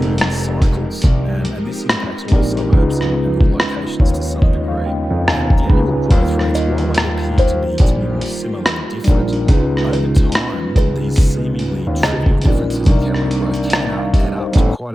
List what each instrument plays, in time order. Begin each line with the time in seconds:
Already playing: grand piano F1, string machine F3 G#3 C4 D#4 G4 A#4, tine electric piano G#3 C4 D#4 G4 A#4
0.02 closed hi-hat
0.18 cross-stick, closed hi-hat
0.62 kick, closed hi-hat
1.02 grand piano C2, kick, closed hi-hat
1.45 closed hi-hat
1.89 cross-stick, closed hi-hat
2.28 tine electric piano G#3 C4 D#4, kick, closed hi-hat
2.33 grand piano A#1, tine electric piano G4 A#4
2.57 closed hi-hat
2.71 grand piano C#2, string machine C#3 G#3 B3 F4, tine electric piano G#3 C#4 D#4, kick
2.76 tine electric piano F4 B4
3.01 cross-stick
3.40 kick
3.60 cross-stick
4.00 grand piano D#2, tine electric piano C#5, kick
4.42 tine electric piano D#5, kick
4.68 tine electric piano F5
4.86 tine electric piano G5
5.11 grand piano F2
5.28 grand piano D#2, tine electric piano G#5, cross-stick
5.50 tine electric piano A#5, kick
5.66 tine electric piano G#3 C#4 D#4 B5, kick
5.70 grand piano C#2, tine electric piano F4 B4
6.09 grand piano D#2, string machine D#3 A#3 G4, tine electric piano F#3 A#3 D#4, kick, closed hi-hat
6.14 tine electric piano G3 F4 A#4
6.39 cross-stick
6.55 kalimba D#5, closed hi-hat
6.78 closed hi-hat
6.94 cross-stick, closed hi-hat
7.38 kalimba C5, kick, closed hi-hat
7.78 grand piano A#1, kick, closed hi-hat
8.21 closed hi-hat
8.66 cross-stick, closed hi-hat
9.04 tine electric piano G3 D4 D#4, kick, closed hi-hat
9.09 grand piano A#1, tine electric piano F4 A#4
9.33 closed hi-hat
9.46 grand piano C#2, string machine C#3 D#3 G#3 B3, tine electric piano G#3 C#4 D#4, kick, closed hi-hat
9.52 tine electric piano E4 B4
9.58 tine electric piano F4
9.77 cross-stick
9.93 kalimba B4, closed hi-hat
10.16 kick, closed hi-hat
10.32 cross-stick, closed hi-hat
10.76 grand piano C#2, kalimba B4, kick, closed hi-hat
11.16 kick, closed hi-hat
11.59 closed hi-hat
11.87 grand piano D#2
12.03 grand piano C#2, kalimba D#5, cross-stick, closed hi-hat
12.26 kick
12.42 tine electric piano G#3 C#4 D#4, closed hi-hat
12.46 grand piano A#1, tine electric piano F4 A#4, kick
12.70 closed hi-hat
12.85 grand piano C2, string machine C3 G3 A#3 D5, tine electric piano G3 C4 D4, kick, closed hi-hat
12.90 tine electric piano D#4 A#4
13.14 cross-stick
13.31 closed hi-hat
13.54 closed hi-hat
13.70 cross-stick, closed hi-hat
13.97 tine electric piano F5
14.14 tine electric piano G4 D#5, kick, closed hi-hat
14.40 tine electric piano D#4 C5
14.53 grand piano A1, tine electric piano G3 B3 C#4, string machine A3 C#4, kick, closed hi-hat
14.58 tine electric piano E4 A4